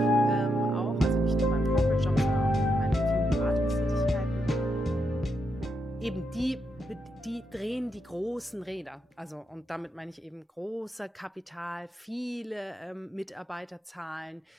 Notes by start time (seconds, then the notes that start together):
Already playing: A#2 D3 G#3 A#3 C4 D4 F4 G4 G#4 A#4 C5 D5 G#5
1.00 A1 A2 G3 A3 C4 E4 G4, kick, closed hi-hat
1.04 C5
1.39 C5, closed hi-hat
1.78 G1, kick, closed hi-hat
2.14 A2 A3 C4 G5, snare, closed hi-hat
2.18 G4 C5
2.54 closed hi-hat
2.92 A1 E5, kick, closed hi-hat
3.30 A#1 A#2 G#3 A#3 D4 G#4 D5, kick, closed hi-hat
3.34 B4
3.41 C5
3.70 closed hi-hat
4.08 kick, closed hi-hat
4.46 A#2 A#3 D4 G#4 C5, snare, closed hi-hat
4.51 A#4
4.86 E2, closed hi-hat
5.23 B1, kick, closed hi-hat
5.61 C2 C3 E3 G3 C4 D4 E4, kick, closed hi-hat
5.65 C5
6.01 C5, closed hi-hat
6.39 B1, kick, closed hi-hat
6.76 E3 C4 D4 G4, snare, closed hi-hat
6.81 B4 G5
7.16 F5, closed hi-hat
7.54 B1 E5, kick, closed hi-hat
7.93 C2 C3 C4 D4 E4 D5, kick, closed hi-hat
7.97 D5
8.32 closed hi-hat
8.70 kick, closed hi-hat
9.08 C3 C4 D4 E4, snare, closed hi-hat
9.12 C5
9.48 E2, closed hi-hat
9.85 B1, kick, closed hi-hat